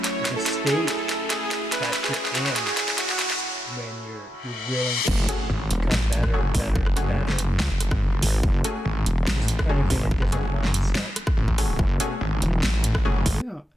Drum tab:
CC |----------------|----------------|----------------|x---------------|
HH |x-x-x-x-x-x-x-x-|x-x-x-x-x-x-x-x-|----------------|--x---x---x---o-|
SD |o-o-o-o-o-o-o-o-|oooooooooooooooo|----------------|--------o--r----|
BD |----------------|----------------|----------------|o----------o--o-|

CC |----------------|----------------|----------------|----------------|
HH |--x---x---x---o-|--x---x---x---o-|--x---x---x---o-|--x---x---x---o-|
SD |-rr--o--o-rr----|--------o--r----|-rr--o--o-rr----|--------o--r----|
BD |o----------o----|o----------o--o-|o----------o-o--|o----------o--o-|